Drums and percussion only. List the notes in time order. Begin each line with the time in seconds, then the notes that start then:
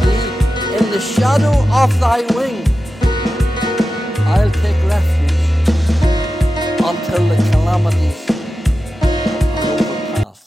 0.02 kick, ride, shaker
0.24 ride
0.40 kick, ride, shaker
0.61 shaker
0.78 snare, ride, shaker
1.15 snare, ride, shaker
1.35 snare, shaker
1.53 kick, ride, shaker
1.74 ride
1.90 ride, shaker
2.11 shaker
2.28 snare, ride, shaker
2.65 kick, ride, shaker
2.85 shaker
3.03 kick, ride, shaker
3.25 snare
3.40 kick, ride, shaker
3.61 snare, shaker
3.78 snare, ride, shaker
4.15 ride, shaker
4.35 kick, shaker
4.53 ride, shaker
4.90 ride, shaker
5.11 shaker
5.27 ride, shaker
5.65 snare, open hi-hat, shaker
5.86 snare, shaker
6.03 kick, ride, shaker
6.24 ride
6.41 kick, ride, shaker
6.62 shaker
6.78 snare, ride, shaker
7.14 ride, shaker
7.37 snare, shaker
7.52 kick, ride, shaker
7.73 ride
7.90 ride, shaker
8.10 shaker
8.28 snare, ride, shaker
8.65 kick, ride, shaker
8.86 shaker
9.03 kick, ride, shaker
9.26 snare
9.41 kick, ride, shaker
9.61 snare, shaker
9.78 snare, ride, shaker
10.15 ride, shaker